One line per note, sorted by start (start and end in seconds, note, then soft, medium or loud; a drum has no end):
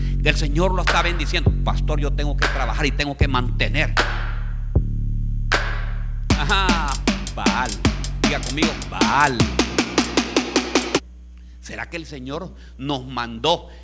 0.00 1.45 F#1 medium
0.88 clap medium
1.46 2.99 F#1 medium
2.43 clap medium
3.21 4.74 D1 medium
3.98 clap medium
4.75 6.28 D1 medium
5.53 clap medium
6.30 7.83 F#1 medium
6.30 snare soft
6.30 closed hi-hat medium
6.50 closed hi-hat medium
6.69 snare soft
6.69 closed hi-hat medium
6.88 closed hi-hat soft
6.92 closed hi-hat medium
6.95 closed hi-hat medium
7.08 snare soft
7.08 closed hi-hat medium
7.27 closed hi-hat medium
7.46 snare medium
7.46 closed hi-hat medium
7.66 closed hi-hat soft
7.69 closed hi-hat medium
7.72 closed hi-hat medium
7.85 9.38 F#1 medium
7.85 snare medium
7.85 closed hi-hat medium
8.04 closed hi-hat medium
8.24 snare medium
8.24 closed hi-hat medium
8.43 closed hi-hat soft
8.46 closed hi-hat medium
8.50 closed hi-hat medium
8.62 snare medium
8.62 closed hi-hat medium
8.82 closed hi-hat medium
9.01 snare medium
9.01 closed hi-hat medium
9.20 closed hi-hat soft
9.24 closed hi-hat medium
9.27 closed hi-hat medium
9.40 10.93 B1 medium
9.40 snare medium
9.40 closed hi-hat medium
9.59 snare medium
9.59 closed hi-hat medium
9.78 snare medium
9.78 closed hi-hat medium
9.98 snare medium
9.98 closed hi-hat soft
10.01 closed hi-hat medium
10.04 closed hi-hat medium
10.17 snare medium
10.17 closed hi-hat medium
10.36 snare medium
10.36 closed hi-hat medium
10.56 snare medium
10.56 closed hi-hat medium
10.75 snare medium
10.75 closed hi-hat soft
10.79 closed hi-hat medium
10.82 closed hi-hat medium
10.95 11.01 B1 medium
10.95 snare medium
10.95 closed hi-hat medium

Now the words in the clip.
El Señor lo está bendiciendo. Pastor, yo tengo que trabajar y tengo que mantener. Ajá, Baal. Diga conmigo, Baal. ¿Será que el Señor nos mandó